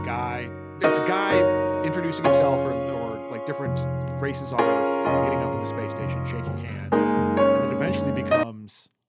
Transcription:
Already playing: F#1 D#4 F#4 A#4 C#5
0.83 D#4 F#4 A#4 D#5
1.30 F#1 D#4 F#4 A#4 C#5
2.24 F1 C#4 F4 G#4 C#5
3.65 F1
4.58 C#4 F4 G#4 A#4
5.05 F1 C#4 F4 G#4 D#5
5.52 G#1
5.99 F1
6.46 F#1
6.92 G#3 A#3 D#4
7.17 F#1
7.37 C#4 C#5
7.87 F#1
8.31 D#4 D#5

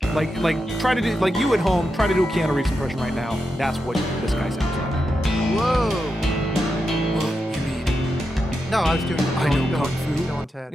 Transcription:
0.02 A1 A2, kick, open hi-hat
0.35 A1 A3, open hi-hat
0.68 A1 E3, open hi-hat
1.02 A1 C#4, open hi-hat
1.34 A1 E3, cross-stick, open hi-hat
1.66 E1 A3, kick, open hi-hat
1.99 A1 E4, kick, open hi-hat
2.31 A1 C#4, open hi-hat
2.65 F1 F2, kick, open hi-hat
2.98 F1 A3, open hi-hat
3.30 F1 F3, open hi-hat
3.62 F1 C4, open hi-hat
3.95 F1 F3, snare, open hi-hat
4.28 C2 A3, kick, open hi-hat
4.60 F1 F4, kick, snare
4.76 high tom
4.91 F1 C4, mid tom
5.08 floor tom
5.23 A1 A2 E3 A3, kick, crash
5.58 A1 A2 E3, ride
5.75 kick
5.90 A1 A2 E3, ride
6.22 G1 A2 E3 A3, kick, ride
6.55 A1 A2 E3, snare, ride
6.88 A2 E3 A3, ride
7.20 A2 E3, ride
7.53 E1 A2 E3, ride
7.86 F1 F2 C3 F3, kick, ride
8.03 snare
8.20 F1 F2 C3, ride
8.37 kick
8.52 F1 F2 C3, ride
8.85 F1 F2 C3 F3, kick, ride
9.17 F1 F2 C3, snare, ride
9.51 F1 F2 C3 F3, kick, ride
9.84 F1 F2 C3, ride
10.16 F2 C3, ride

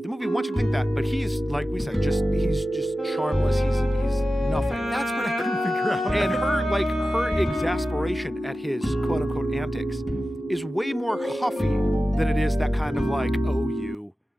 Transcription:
Already playing: C4 C#4 F4 G#4
0.20 C4 C#4 F4 G#4
0.54 G#1 B3 D#4 F#4
0.58 A#4
1.80 B1
1.91 G1 E4 F4 B4
1.96 A4
2.98 C4
3.29 F#1 G#3 A#3 F4
3.34 F#4
3.40 G#4
3.96 C4
4.02 C#4
4.55 A#1
4.71 A#3
5.37 A#3 C#4 F#4 A#4 F5
6.05 C2 A#3 D#4 D5
6.09 D#4 G4
6.78 D#4
7.31 D#2
7.43 B1 A3 C#4 D4
7.48 F#4
7.52 D#4
8.81 A#1 C4 C#4 F4
8.86 G#4
10.07 C2
10.90 F4 A#4
11.10 F4 C5
11.24 G#4 C#5
11.44 F4 C5
11.56 G1 A#3 D4 F4
11.61 A4
11.93 D5 G5
12.13 A#4 F5
12.48 G4 D5
12.62 F4 A#4
12.82 A#1 D4 G4
12.95 C2 A#3 C#4 E4
12.99 G4

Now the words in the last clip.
The movie wants you to think that, but he's like we said, just he's just charmless. He's he's nothing. That's what I couldn't figure out. And her like her exasperation at his quote unquote antics is way more huffy than it is that kind of like oh you.